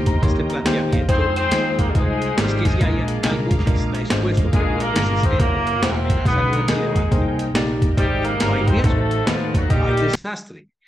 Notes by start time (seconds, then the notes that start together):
Already playing: D2 A#3 D#4 G4 A#4 C5 D#5 G5 C6
0.06 A#5, kick, closed hi-hat
0.22 D#2 D#3 A#3 D#4 G4 C#5 C6, kick, closed hi-hat
0.50 A#5, closed hi-hat
0.65 D#2 A#3 D#4 G4 C5 G5, snare, closed hi-hat
0.92 E2 F5, kick, closed hi-hat
1.08 F2 G#3 C4 D#4 F4 G#4 C5 F5 D#6, kick, closed hi-hat
1.36 C4 D#4 G#4 C5, closed hi-hat
1.51 D#2 G#3 D#4 F4 G5, snare, closed hi-hat
1.79 A#3 A#4, kick, closed hi-hat
1.89 G3
1.95 C2 G#3 C4 D#4 F4 G#4 B4, kick, closed hi-hat
2.01 C5
2.22 closed hi-hat
2.37 G#1 G3 G#3 D#4 F4 G4 A#4, snare, closed hi-hat
2.43 C5
2.65 A1 G#3 D4 F4 G#4, kick, closed hi-hat
2.80 A#1 A#2 G#3 D4 F4 A#4 D6, kick, closed hi-hat
3.08 closed hi-hat
3.23 C2 G#3 D4 F4 G#4, snare, closed hi-hat
3.29 A#4
3.51 kick, closed hi-hat
3.59 snare
3.66 A#1 G#3 D4 F4 A#4, kick, closed hi-hat
3.95 closed hi-hat
4.10 G#1 G#3 D4 F4 C5, snare, closed hi-hat
4.37 A1, kick, closed hi-hat
4.53 A#1 A#2 G#3 D4 F4 G#4 A#4, kick, closed hi-hat
4.80 A#3 D4 F4 A#4, closed hi-hat
4.96 G1 G#3 D4 F4 A#4, snare, closed hi-hat
5.23 C4 C5, kick, closed hi-hat
5.39 F#1 A#3 E4 F#4 A#4 C5 E5 F#5, kick, closed hi-hat
5.45 C#5
5.66 A#3 A#4, closed hi-hat
5.82 E1 A#3 C4 E4 F#4 C5, snare, closed hi-hat
6.10 kick, closed hi-hat
6.25 B1 B2 G#3 B3 D#4 F#4 G#4 B4, kick, closed hi-hat
6.53 A#3 A#4, closed hi-hat
6.68 D#2 G#3 D#4 F#4 G#4 A#4, snare, closed hi-hat
6.96 kick, closed hi-hat
7.11 C2 C3 A#3 D4 A#4 C5 G5, kick, closed hi-hat
7.17 D#4
7.39 closed hi-hat
7.54 A#1 A#3 D#4 G4 D5, snare, closed hi-hat
7.82 kick, closed hi-hat
7.97 G#1 G#2 G3 G#3 C4 D#4 G4 C5, kick, closed hi-hat
8.24 A#3 A#4, closed hi-hat
8.40 G1 G#3 A#3 D#4 G4 A#4 C5, snare, closed hi-hat
8.67 C4 C5, kick, closed hi-hat
8.79 G#3 A4 F#5
8.83 A1 A2 A3 C4 D#4 F#4 A4 B4, kick, closed hi-hat
8.89 C5
9.11 closed hi-hat
9.26 D#2 F3 A3 D#4 F4 F#4 B4, snare, closed hi-hat
9.48 F3
9.54 F#3 F#4, kick, closed hi-hat
9.70 A#1 A#2 G3 A#3 D#4 F#4 G4 A#4 D#5 G5 D#6, kick, closed hi-hat
9.75 G4
9.97 closed hi-hat